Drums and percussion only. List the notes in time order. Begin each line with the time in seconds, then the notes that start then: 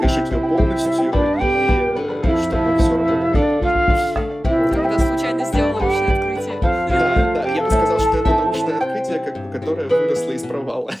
0.04 bombo low
0.32 bombo low
0.60 bombo low
1.15 bombo low
1.42 bombo low
1.69 bombo low
2.24 bombo low
2.52 bombo low
2.79 bombo low
3.34 bombo low
3.61 bombo low
3.75 bombo low
3.88 bombo low
4.16 bombo rim, bombo low
4.44 bombo low
4.72 bombo low
4.99 bombo low
5.54 bombo low
5.81 bombo low
6.08 bombo low
6.62 bombo low
6.89 bombo low
7.16 bombo low
7.71 bombo low
7.99 bombo low
8.13 bombo low
8.25 bombo low